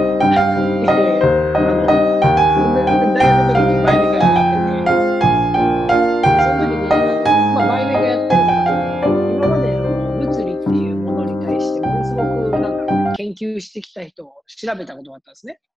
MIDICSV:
0, 0, Header, 1, 2, 480
1, 0, Start_track
1, 0, Key_signature, -3, "minor"
1, 0, Tempo, 332963
1, 314, Time_signature, 3, 2, 24, 8
1, 6553, Tempo, 340522
1, 10873, Tempo, 358423
1, 12793, Tempo, 401070
1, 16153, Tempo, 352113
1, 17939, End_track
2, 0, Start_track
2, 0, Title_t, "Upright piano"
2, 0, Program_c, 0, 0
2, 0, Note_on_c, 0, 55, 43
2, 0, Note_on_c, 0, 60, 46
2, 0, Note_on_c, 0, 63, 47
2, 0, Note_on_c, 0, 75, 90
2, 270, Note_off_c, 0, 55, 0
2, 275, Note_off_c, 0, 60, 0
2, 278, Note_off_c, 0, 63, 0
2, 295, Note_on_c, 0, 79, 101
2, 303, Note_off_c, 0, 75, 0
2, 324, Note_on_c, 0, 43, 62
2, 524, Note_on_c, 0, 77, 99
2, 544, Note_off_c, 0, 79, 0
2, 577, Control_c, 0, 64, 127
2, 789, Note_off_c, 0, 43, 0
2, 805, Note_on_c, 0, 55, 40
2, 814, Note_on_c, 0, 60, 40
2, 819, Note_on_c, 0, 63, 38
2, 1249, Note_off_c, 0, 55, 0
2, 1254, Note_off_c, 0, 60, 0
2, 1257, Note_off_c, 0, 63, 0
2, 1267, Note_on_c, 0, 75, 99
2, 1280, Note_off_c, 0, 77, 0
2, 1296, Note_on_c, 0, 55, 44
2, 1302, Note_on_c, 0, 60, 48
2, 1307, Control_c, 0, 64, 0
2, 1311, Note_on_c, 0, 63, 46
2, 1729, Note_off_c, 0, 55, 0
2, 1733, Note_off_c, 0, 60, 0
2, 1738, Note_off_c, 0, 63, 0
2, 1740, Note_on_c, 0, 72, 87
2, 1763, Note_off_c, 0, 75, 0
2, 1774, Note_on_c, 0, 39, 65
2, 2077, Control_c, 0, 64, 127
2, 2231, Note_on_c, 0, 75, 80
2, 2236, Note_off_c, 0, 72, 0
2, 2239, Note_off_c, 0, 39, 0
2, 2265, Note_on_c, 0, 55, 40
2, 2272, Note_on_c, 0, 63, 47
2, 2274, Note_on_c, 0, 60, 44
2, 2692, Note_off_c, 0, 75, 0
2, 2700, Note_off_c, 0, 55, 0
2, 2704, Note_off_c, 0, 63, 0
2, 2705, Note_off_c, 0, 60, 0
2, 2714, Note_on_c, 0, 75, 97
2, 2743, Note_on_c, 0, 55, 44
2, 2749, Note_on_c, 0, 60, 49
2, 2751, Note_on_c, 0, 63, 52
2, 2758, Control_c, 0, 64, 0
2, 3170, Note_off_c, 0, 55, 0
2, 3174, Note_off_c, 0, 60, 0
2, 3175, Note_off_c, 0, 63, 0
2, 3196, Note_on_c, 0, 79, 101
2, 3203, Note_off_c, 0, 75, 0
2, 3225, Note_on_c, 0, 39, 69
2, 3417, Note_on_c, 0, 80, 106
2, 3436, Note_off_c, 0, 79, 0
2, 3504, Control_c, 0, 64, 127
2, 3672, Note_off_c, 0, 39, 0
2, 3685, Note_on_c, 0, 55, 44
2, 3692, Note_on_c, 0, 60, 40
2, 3702, Note_on_c, 0, 63, 49
2, 4119, Note_off_c, 0, 55, 0
2, 4123, Note_off_c, 0, 60, 0
2, 4128, Note_off_c, 0, 63, 0
2, 4140, Note_on_c, 0, 79, 99
2, 4151, Note_off_c, 0, 80, 0
2, 4172, Note_on_c, 0, 55, 49
2, 4174, Note_on_c, 0, 60, 49
2, 4180, Control_c, 0, 64, 0
2, 4183, Note_on_c, 0, 63, 54
2, 4595, Note_off_c, 0, 79, 0
2, 4596, Note_off_c, 0, 55, 0
2, 4597, Note_off_c, 0, 60, 0
2, 4602, Note_off_c, 0, 63, 0
2, 4617, Note_on_c, 0, 79, 117
2, 4648, Note_on_c, 0, 36, 73
2, 4864, Control_c, 0, 64, 127
2, 5112, Note_off_c, 0, 79, 0
2, 5113, Note_off_c, 0, 36, 0
2, 5115, Note_on_c, 0, 77, 93
2, 5142, Note_on_c, 0, 55, 42
2, 5149, Note_on_c, 0, 60, 41
2, 5154, Note_on_c, 0, 63, 49
2, 5575, Note_off_c, 0, 55, 0
2, 5579, Note_off_c, 0, 60, 0
2, 5581, Note_off_c, 0, 63, 0
2, 5587, Note_on_c, 0, 75, 105
2, 5609, Note_off_c, 0, 77, 0
2, 5618, Note_on_c, 0, 55, 48
2, 5630, Note_on_c, 0, 60, 46
2, 5630, Note_on_c, 0, 63, 52
2, 5634, Control_c, 0, 64, 0
2, 6038, Note_off_c, 0, 55, 0
2, 6044, Note_off_c, 0, 60, 0
2, 6045, Note_off_c, 0, 63, 0
2, 6062, Note_on_c, 0, 80, 104
2, 6069, Note_off_c, 0, 75, 0
2, 6089, Note_on_c, 0, 41, 72
2, 6284, Note_on_c, 0, 79, 97
2, 6304, Note_off_c, 0, 80, 0
2, 6371, Control_c, 0, 64, 127
2, 6542, Note_off_c, 0, 41, 0
2, 6552, Note_on_c, 0, 56, 45
2, 6555, Note_on_c, 0, 60, 38
2, 6566, Note_on_c, 0, 65, 47
2, 6984, Note_off_c, 0, 56, 0
2, 6986, Note_off_c, 0, 60, 0
2, 6992, Note_off_c, 0, 65, 0
2, 7001, Note_on_c, 0, 77, 101
2, 7018, Note_off_c, 0, 79, 0
2, 7031, Note_on_c, 0, 56, 46
2, 7034, Note_on_c, 0, 60, 50
2, 7042, Note_on_c, 0, 65, 53
2, 7050, Control_c, 0, 64, 0
2, 7457, Note_off_c, 0, 56, 0
2, 7459, Note_off_c, 0, 60, 0
2, 7463, Note_off_c, 0, 65, 0
2, 7486, Note_on_c, 0, 80, 100
2, 7490, Note_off_c, 0, 77, 0
2, 7518, Note_on_c, 0, 34, 64
2, 7769, Control_c, 0, 64, 127
2, 7957, Note_on_c, 0, 79, 87
2, 7974, Note_off_c, 0, 80, 0
2, 7976, Note_off_c, 0, 34, 0
2, 7990, Note_on_c, 0, 58, 48
2, 7991, Note_on_c, 0, 62, 40
2, 8000, Note_on_c, 0, 65, 47
2, 8428, Note_off_c, 0, 58, 0
2, 8429, Note_off_c, 0, 62, 0
2, 8434, Note_off_c, 0, 65, 0
2, 8448, Note_on_c, 0, 77, 102
2, 8461, Note_off_c, 0, 79, 0
2, 8475, Note_on_c, 0, 58, 52
2, 8486, Note_on_c, 0, 62, 53
2, 8493, Note_on_c, 0, 65, 55
2, 8494, Control_c, 0, 64, 0
2, 8903, Note_off_c, 0, 58, 0
2, 8909, Note_off_c, 0, 62, 0
2, 8913, Note_off_c, 0, 65, 0
2, 8933, Note_on_c, 0, 79, 114
2, 8938, Note_off_c, 0, 77, 0
2, 8966, Note_on_c, 0, 39, 60
2, 9146, Note_on_c, 0, 77, 93
2, 9175, Note_off_c, 0, 79, 0
2, 9198, Control_c, 0, 64, 127
2, 9415, Note_off_c, 0, 39, 0
2, 9418, Note_on_c, 0, 58, 39
2, 9426, Note_on_c, 0, 63, 42
2, 9434, Note_on_c, 0, 67, 42
2, 9861, Note_off_c, 0, 58, 0
2, 9865, Note_off_c, 0, 63, 0
2, 9869, Note_off_c, 0, 67, 0
2, 9881, Note_on_c, 0, 75, 96
2, 9892, Note_off_c, 0, 77, 0
2, 9907, Note_on_c, 0, 58, 42
2, 9910, Note_on_c, 0, 63, 46
2, 9918, Note_on_c, 0, 67, 51
2, 9930, Control_c, 0, 64, 0
2, 10344, Note_off_c, 0, 58, 0
2, 10346, Note_off_c, 0, 63, 0
2, 10350, Note_off_c, 0, 67, 0
2, 10372, Note_on_c, 0, 80, 114
2, 10380, Note_off_c, 0, 75, 0
2, 10401, Note_on_c, 0, 44, 59
2, 10689, Control_c, 0, 64, 127
2, 10854, Note_on_c, 0, 77, 90
2, 10862, Note_off_c, 0, 44, 0
2, 10862, Note_off_c, 0, 80, 0
2, 10883, Note_on_c, 0, 60, 42
2, 10887, Note_on_c, 0, 63, 39
2, 10895, Note_on_c, 0, 68, 46
2, 11310, Note_off_c, 0, 60, 0
2, 11313, Note_off_c, 0, 63, 0
2, 11317, Note_off_c, 0, 68, 0
2, 11321, Note_on_c, 0, 75, 77
2, 11344, Note_off_c, 0, 77, 0
2, 11354, Note_on_c, 0, 60, 44
2, 11360, Note_on_c, 0, 63, 39
2, 11363, Note_on_c, 0, 68, 53
2, 11369, Control_c, 0, 64, 0
2, 11778, Note_off_c, 0, 60, 0
2, 11781, Note_off_c, 0, 63, 0
2, 11783, Note_off_c, 0, 68, 0
2, 11799, Note_on_c, 0, 80, 101
2, 11808, Note_off_c, 0, 75, 0
2, 11826, Note_on_c, 0, 41, 57
2, 12042, Note_off_c, 0, 80, 0
2, 12042, Note_on_c, 0, 79, 86
2, 12065, Control_c, 0, 64, 127
2, 12278, Note_on_c, 0, 77, 80
2, 12279, Note_off_c, 0, 41, 0
2, 12286, Note_off_c, 0, 79, 0
2, 12305, Note_on_c, 0, 60, 41
2, 12310, Note_on_c, 0, 62, 41
2, 12313, Note_on_c, 0, 68, 40
2, 12750, Note_off_c, 0, 60, 0
2, 12753, Note_off_c, 0, 62, 0
2, 12755, Note_off_c, 0, 68, 0
2, 12768, Note_on_c, 0, 74, 85
2, 12787, Note_off_c, 0, 77, 0
2, 12800, Note_on_c, 0, 59, 40
2, 12804, Control_c, 0, 64, 0
2, 12805, Note_on_c, 0, 43, 49
2, 12810, Note_on_c, 0, 65, 39
2, 12816, Note_on_c, 0, 67, 36
2, 13044, Control_c, 0, 64, 127
2, 13225, Note_off_c, 0, 59, 0
2, 13231, Note_off_c, 0, 65, 0
2, 13232, Note_off_c, 0, 74, 0
2, 13234, Note_off_c, 0, 67, 0
2, 13250, Note_on_c, 0, 74, 90
2, 13261, Note_off_c, 0, 43, 0
2, 13279, Note_on_c, 0, 36, 55
2, 13280, Control_c, 0, 64, 0
2, 13523, Control_c, 0, 64, 127
2, 13744, Note_on_c, 0, 72, 52
2, 13745, Note_off_c, 0, 36, 0
2, 13745, Note_off_c, 0, 74, 0
2, 13774, Note_on_c, 0, 60, 34
2, 13774, Note_on_c, 0, 63, 34
2, 13781, Note_on_c, 0, 67, 38
2, 14205, Note_off_c, 0, 60, 0
2, 14205, Note_off_c, 0, 63, 0
2, 14209, Note_off_c, 0, 67, 0
2, 14260, Control_c, 0, 64, 0
2, 14262, Note_on_c, 0, 60, 37
2, 14265, Note_on_c, 0, 63, 42
2, 14270, Note_on_c, 0, 67, 41
2, 14691, Note_off_c, 0, 60, 0
2, 14693, Note_off_c, 0, 63, 0
2, 14696, Note_off_c, 0, 67, 0
2, 14731, Note_on_c, 0, 43, 58
2, 15027, Control_c, 0, 64, 127
2, 15201, Note_off_c, 0, 43, 0
2, 15219, Note_on_c, 0, 60, 37
2, 15223, Note_on_c, 0, 63, 34
2, 15228, Note_on_c, 0, 67, 37
2, 15644, Note_off_c, 0, 60, 0
2, 15646, Note_off_c, 0, 63, 0
2, 15649, Note_off_c, 0, 67, 0
2, 15684, Note_off_c, 0, 72, 0
2, 15699, Note_on_c, 0, 60, 39
2, 15701, Note_on_c, 0, 63, 41
2, 15704, Control_c, 0, 64, 0
2, 15707, Note_on_c, 0, 67, 43
2, 16112, Note_off_c, 0, 60, 0
2, 16112, Note_off_c, 0, 63, 0
2, 16116, Note_off_c, 0, 67, 0
2, 16131, Note_on_c, 0, 79, 72
2, 16157, Note_on_c, 0, 36, 39
2, 16445, Control_c, 0, 64, 127
2, 16604, Note_on_c, 0, 77, 60
2, 16613, Note_off_c, 0, 36, 0
2, 16613, Note_off_c, 0, 79, 0
2, 16627, Note_on_c, 0, 60, 28
2, 16635, Note_on_c, 0, 63, 30
2, 16638, Note_on_c, 0, 67, 30
2, 17057, Note_off_c, 0, 60, 0
2, 17062, Note_off_c, 0, 63, 0
2, 17063, Note_off_c, 0, 67, 0
2, 17077, Note_on_c, 0, 75, 64
2, 17094, Note_off_c, 0, 77, 0
2, 17104, Note_on_c, 0, 60, 33
2, 17116, Note_on_c, 0, 63, 33
2, 17118, Control_c, 0, 64, 0
2, 17118, Note_on_c, 0, 67, 34
2, 17538, Note_off_c, 0, 60, 0
2, 17545, Note_off_c, 0, 63, 0
2, 17546, Note_off_c, 0, 67, 0
2, 17558, Note_on_c, 0, 79, 76
2, 17573, Note_off_c, 0, 75, 0
2, 17588, Note_on_c, 0, 43, 48
2, 17792, Note_on_c, 0, 77, 60
2, 17814, Note_off_c, 0, 79, 0
2, 17833, Control_c, 0, 64, 127
2, 17939, Note_off_c, 0, 43, 0
2, 17939, Note_off_c, 0, 77, 0
2, 17939, End_track
0, 0, End_of_file